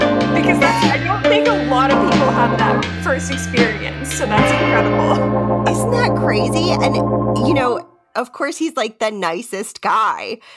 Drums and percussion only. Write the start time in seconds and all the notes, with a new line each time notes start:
0.00 ride
0.21 kick, ride
0.61 ride
0.82 kick, snare, hi-hat pedal, ride
1.24 ride
1.45 kick, ride
1.90 ride
2.11 kick, snare, hi-hat pedal, ride
2.59 ride
2.82 kick, ride
3.32 ride
3.57 kick, snare, hi-hat pedal, ride
4.11 ride
4.38 kick, crash